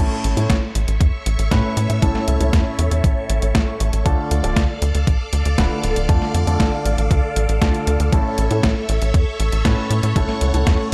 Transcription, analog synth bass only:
0.24 A1
0.37 A2
0.50 A1
0.75 A1
0.88 A1
1.01 E2
1.26 A1
1.39 A1
1.51 A2
1.77 A2
1.90 A2
2.02 C#2
2.28 C#2
2.40 C#2
2.53 E2
2.79 E2
2.91 E2
3.04 A1
3.29 A1
3.42 A1
3.55 A1
3.80 A1
3.93 A1
4.06 D2
4.31 D2
4.44 D1
4.56 D2
4.82 D2
4.95 D2
5.07 A1
5.33 D2
5.45 D2
5.58 D1
5.84 D1
5.96 D1
6.09 F2
6.34 F2
6.47 F2
6.60 A1
6.85 A1
6.98 A1
7.11 D2
7.36 A1
7.49 A1
7.62 D2
7.87 D2
8.00 D2
8.12 A1
8.38 A1
8.51 A2
8.63 A1
8.89 A1
9.02 A1
9.14 E2
9.40 A1
9.52 A1
9.65 A2
9.90 A2
10.03 A2
10.16 C#2
10.41 C#2
10.54 C#2
10.67 E2

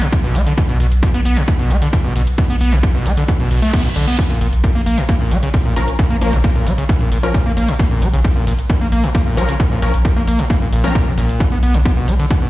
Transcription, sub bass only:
0.24 B1
0.35 B1
0.69 B1
0.80 B1
0.92 B1
1.14 B1
1.25 B1
1.59 B1
1.70 B1
2.04 B1
2.16 B1
2.50 B1
2.61 B1
2.72 B1
2.95 B1
3.06 B1
3.40 B1
3.51 B1
3.85 B1
3.96 B1
4.30 A#1
4.41 A#1
4.53 A#1
4.75 A#1
4.86 A#1
5.20 A#1
5.31 A#1
5.65 A#1
5.76 A#1
6.10 A#1
6.22 A#1
6.33 A#1
6.56 A#1
6.67 A#1
7.01 A#1
7.12 A#1
7.46 A#1
7.57 A#1
7.91 A#1
8.02 A#1
8.13 A#1
8.36 A#1
8.47 A#1
8.81 A#1
8.92 A#1
9.26 A#1
9.37 A#1
9.71 A#1
9.82 A#1
9.94 A#1
10.16 A#1
10.27 A#1
10.61 A#1
10.72 A#1
11.07 A#1
11.18 A#1
11.52 B1
11.63 B1
11.74 B1
11.97 B1
12.08 B1
12.42 B1

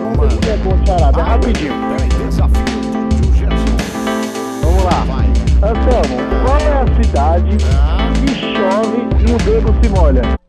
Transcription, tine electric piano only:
Already playing: A3 C4 E4 G4
0.71 A3 C4 E4 G4
1.26 A3 C4 E4 G4
1.70 A3 C4 E4 G4
1.82 A3 C4 E4 G4
2.10 A3 C4 E4 G4
2.54 A3 C4 E4 G4
2.95 A3 C4 E4 G4
3.51 A3 C4 E4 G4
3.94 A3 C4 E4 G4
4.07 A3 C4 E4 G4
4.35 A3 C4 E4 G4
5.19 A3 C4 E4 G4
5.75 A3 C4 E4 G4
6.18 A3 C4 E4 G4
6.31 A3 C4 E4 G4
6.59 A3 C4 E4 G4
6.87 A3 C4 E4 G4
7.99 A3 C4 E4 G4
8.43 A3 C4 E4 G4
8.55 A3 C4 E4 G4
8.83 A3 C4 E4 G4
9.67 A3 C4 E4 G4
10.23 A3 C4 E4 G4

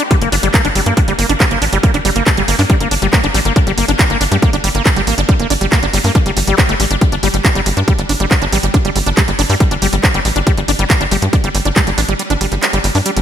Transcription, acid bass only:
0.11 G3
0.22 A#3
0.32 D4
0.43 G3
0.54 A#3
0.65 D4
0.75 G3
0.86 A#3
0.97 D4
1.08 G3
1.19 A#3
1.29 D4
1.40 G3
1.51 A#3
1.62 D4
1.73 G3
1.83 A#3
1.94 D4
2.05 G3
2.16 A#3
2.27 D4
2.37 G3
2.48 A#3
2.59 D4
2.70 G3
2.81 A#3
2.91 D4
3.02 G3
3.13 A#3
3.24 D4
3.35 G3
3.45 A#3
3.56 D4
3.67 G3
3.78 A#3
3.88 D4
3.99 G3
4.10 A#3
4.21 D4
4.32 G3
4.42 A#3
4.53 D4
4.64 G3
4.75 A#3
4.86 D4
4.96 G3
5.07 A#3
5.18 D4
5.29 G3
5.39 A#3
5.50 D4
5.61 G3
5.72 A#3
5.83 D4
5.93 G3
6.04 A#3
6.15 D4
6.26 G3
6.37 G3
6.47 G3
6.58 G3
6.69 A3
6.80 G3
6.91 D4
7.01 G3
7.12 D4
7.23 G3
7.34 G3
7.45 D4
7.55 G3
7.66 G3
7.77 D4
7.88 G3
7.99 G3
8.09 D4
8.20 G3
8.31 G3
8.42 D4
8.53 G3
8.63 G3
8.74 D4
8.85 G3
8.96 G3
9.06 D4
9.17 G3
9.28 G3
9.39 D4
9.50 G3
9.60 G3
9.71 D4
9.82 G3
9.93 G3
10.04 D4
10.14 G3
10.25 G3
10.36 D4
10.47 G3
10.58 G3
10.68 D4
10.79 G3
10.90 G3
11.01 D4
11.12 G3
11.22 G3
11.33 D4
11.44 G3
11.55 G3
11.65 D4
11.76 G3
11.87 G3
11.98 D4
12.09 G3
12.19 G3
12.30 D4
12.41 G3
12.52 G3
12.63 D4
12.73 G3
12.84 G3
12.95 D4
13.06 G3
13.17 G3

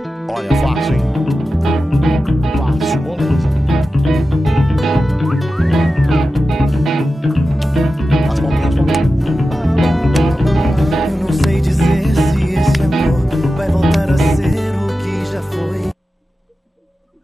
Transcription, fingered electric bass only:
0.51 C#2
0.91 B1
1.53 E2
1.92 C#2
2.28 B1
2.54 C#2
3.18 muted fingered electric bass stroke
3.30 E2
3.44 C#2
3.95 C#2
4.46 C#2
4.57 C#2
4.95 B1
5.59 E2
5.97 C#2
6.35 B1
6.59 C#2
7.25 muted fingered electric bass stroke
7.36 E2
7.49 C#2
8.00 C#2
8.52 C#2
8.64 C#2
9.03 B1
9.65 E2
10.03 C#2
10.40 B1
10.65 C#2
11.29 muted fingered electric bass stroke
11.40 E2
11.54 C#2
12.05 C#2
12.56 C#2
12.68 C#2
13.06 B1
13.69 E2
14.08 C#2
14.46 B1

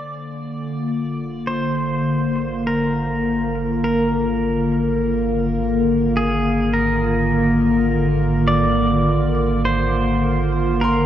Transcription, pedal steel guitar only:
Already playing: D5
1.47 C5
2.67 A#4
3.84 A#4
6.17 G#4
6.74 A#4
8.48 D5
9.65 C5
10.81 A#4

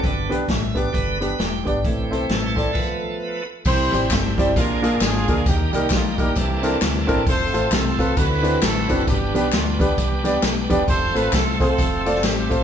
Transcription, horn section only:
3.67 E4 G4 C5
4.12 C4 E4 A4
4.56 D4 F4 A#4
5.01 D4 F4 G#4
5.47 A#3 D#4 G4
5.74 G4
5.93 F4
6.18 A#3 E4 G4
7.28 F4 A4 C5
7.72 C4 F4 A4
8.17 E4 F#4 B4
8.62 C4 F#4 A4
9.08 B3 D4 G4
9.36 G4
9.53 F4
9.80 B3 D4 G4
10.88 F4 A4 C5
11.16 B4
11.33 A4
11.60 C4 F4 A4
12.24 C4 G4

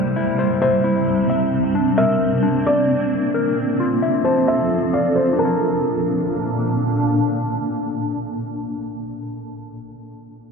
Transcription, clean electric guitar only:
Already playing: E4 C5
0.16 E4
0.39 C5
0.62 E5
0.84 E4
1.30 E5
1.75 D4
1.98 A#4
2.43 D4
3.34 A#4
3.80 F4
4.02 E5
4.25 A5
4.48 F4
4.94 F5
5.33 D4
5.39 A5
5.45 A#4

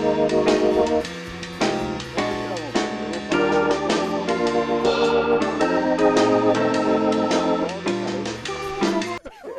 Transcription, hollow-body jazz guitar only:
0.46 F#3 A#3 D#4 G#4
1.61 F3 G#3 D#4 G4
2.17 G#3 D4 F#4
2.75 G#3 D4 F#4
3.31 D#3 G3 D4 F4
5.40 D#3 A3 D4
6.54 D#3 A3
7.86 G3 D4 F4
8.81 G3 D4 F4

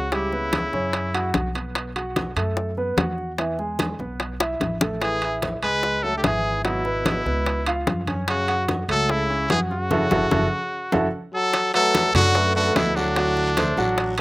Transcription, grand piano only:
0.12 G3 G4
0.32 B3 B4
0.73 C#4 C#5
1.14 F#4 F#5
1.55 B3 B4
1.96 F#4 F#5
2.36 A3 A4
2.78 B3 B4
2.97 F#4 F#5
3.39 E3 E4
3.59 G#3 G#4
4.00 B3 B4
4.40 E4 E5
4.81 A3 A4
5.22 E4 E5
5.63 G#3 G#4
6.04 A3 A4
6.24 E4 E5
6.65 F#3 F#4
6.85 B3 B4
7.26 B3 B4
7.67 F4 F5
8.08 C#4 C#5
8.48 F#4 F#5
8.89 A3 A4
9.30 C#4 C#5
9.50 F#4 F#5
9.91 E4 F#4 A4
10.11 E4 F#4 A4
10.32 E4 F#4 A4
10.93 E4 F#4 A4
11.74 A3 A4 B4
12.15 F#3 F#4 F#5
12.35 A3 A4 B4
12.56 A3 A4 B4
12.96 F#3 F#4 F#5
13.17 F#3 F#4 F#5
13.57 A3 A4 C5
13.78 F#3 F#4 F#5

